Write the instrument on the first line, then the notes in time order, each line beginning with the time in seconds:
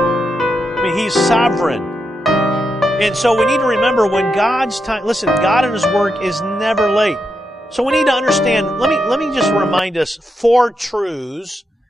grand piano
Already playing: B2 D3 F3 C5 D5
0.40 B4
0.77 B4
1.15 D3 F3 B3 G4
2.26 C3 D#3 G3 D#5
2.82 D5
3.38 C5
3.76 C5
4.14 G4
5.27 G#2 D#3 C4 D#5
5.83 D5
6.78 D#5
7.90 C5
8.28 D#3 G3 D4 D5
8.84 D#5
9.41 D3 D#3 G3 D#5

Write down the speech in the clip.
I mean, He's sovereign. And so we need to remember when God's time, listen, God and His work is never late. So we need to understand, let me, let me just remind us four truths,